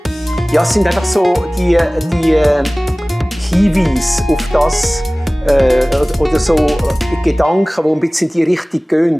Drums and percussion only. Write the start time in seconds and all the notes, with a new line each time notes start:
0.05 kick, closed hi-hat, crash
0.27 closed hi-hat
0.38 kick
0.49 closed hi-hat
0.54 closed hi-hat
0.59 closed hi-hat
0.65 closed hi-hat
0.70 kick, closed hi-hat
0.81 closed hi-hat
0.92 snare, clap, closed hi-hat
1.14 closed hi-hat
1.35 kick, closed hi-hat
1.57 closed hi-hat
1.79 kick, closed hi-hat
2.01 closed hi-hat
2.12 kick
2.23 closed hi-hat
2.44 kick, closed hi-hat
2.66 snare, clap, closed hi-hat
2.87 kick, closed hi-hat
3.09 closed hi-hat
3.20 kick
3.31 snare, closed hi-hat
3.53 kick, closed hi-hat
3.75 closed hi-hat
3.86 kick
3.96 closed hi-hat
4.02 closed hi-hat
4.07 closed hi-hat
4.13 closed hi-hat
4.18 kick, closed hi-hat
4.29 closed hi-hat
4.40 snare, clap, closed hi-hat
4.61 closed hi-hat
4.83 kick, closed hi-hat
5.05 closed hi-hat
5.27 kick, closed hi-hat
5.49 closed hi-hat
5.59 kick
5.70 closed hi-hat
5.81 closed hi-hat
5.92 kick, snare, closed hi-hat, open hi-hat
5.98 closed hi-hat
6.03 closed hi-hat
6.08 closed hi-hat
6.14 kick, closed hi-hat
6.35 kick, closed hi-hat
6.57 kick, closed hi-hat
6.68 snare
6.79 kick, closed hi-hat
6.85 closed hi-hat
6.90 kick, closed hi-hat
6.95 closed hi-hat
7.01 snare, floor tom